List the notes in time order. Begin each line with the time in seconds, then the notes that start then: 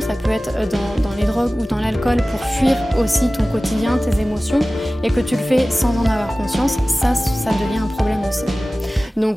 Already playing: D5
0.01 A#1 A#2 F4 G4 A#4 D5, closed hi-hat
0.14 closed hi-hat
0.24 C5, kick, closed hi-hat
0.39 closed hi-hat
0.49 A#1, closed hi-hat
0.62 F4 G4 A#4 D5, closed hi-hat
0.74 A#1, snare
0.87 closed hi-hat
0.98 A#1, kick, closed hi-hat
1.11 F4 G4 A#4 D5, closed hi-hat
1.21 A#1 D5, kick, closed hi-hat
1.35 closed hi-hat
1.46 A#1, closed hi-hat
1.60 closed hi-hat
1.71 A#1, high tom
1.84 mid tom
1.94 G1 F4 G4 A#4 D5, mid tom
2.08 floor tom
2.18 A1 A2 C#4 E4 A4 C#5 E5, kick, crash
2.42 A1 G5, closed hi-hat
2.56 C#4 E4 A4 C#5
2.66 A1 F5, snare, closed hi-hat
2.80 C#4 E4 A4 E5
2.90 A1 E5, kick, closed hi-hat
3.14 A1 C#4 E4 A4 C#5 E5, kick, closed hi-hat
3.39 A2 C#4 E4 A4 C#5, kick, closed hi-hat
3.64 A1, snare, closed hi-hat
3.77 C#4 E4 A4 C#5
3.86 D2 D3 D4 F4 A4 D5, open hi-hat
4.01 closed hi-hat
4.12 kick, closed hi-hat
4.36 D2, closed hi-hat
4.49 D4 F4 A4 D5
4.61 D2, snare, closed hi-hat
4.74 D4 F4 A4 D5
4.85 D2, closed hi-hat
5.09 D2 D4 F4 A4 D5, kick, closed hi-hat
5.33 D3 D4 F4 A4 D5, closed hi-hat
5.57 D2 E5, snare, closed hi-hat
5.70 D4 F4 A4 D5
5.81 A1 A2 C4 E4 A4 C5, kick, open hi-hat
6.04 E5, kick, closed hi-hat
6.29 A1 A5, closed hi-hat
6.43 C4 E4 A4 C5, closed hi-hat
6.54 A1, snare, clap, closed hi-hat
6.67 C4 E4 A4 C5
6.78 A1, kick, closed hi-hat
7.02 A1 C4 E4 A4 C5 G5, kick, closed hi-hat
7.26 A2 C4 E4 A4 C5, kick, closed hi-hat
7.50 A1 A5, snare, clap, closed hi-hat
7.64 C4 E4 A4 C5
7.75 A1, open hi-hat
7.98 A#1 A#2 D4 G4 A#4 D5 G5, kick, closed hi-hat
8.23 A#1 D5, closed hi-hat
8.37 D4 G4 A#4 D5
8.48 A#1, snare, clap, closed hi-hat
8.61 D4 G4 A#4 D5
8.72 A#1, closed hi-hat
8.96 kick, crash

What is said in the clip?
ça peut être dans, dans les drogues ou dans l'alcool pour fuir aussi ton quotidien, tes émotions, et que tu le fais sans en avoir conscience, ça, ça devient un problème aussi. Donc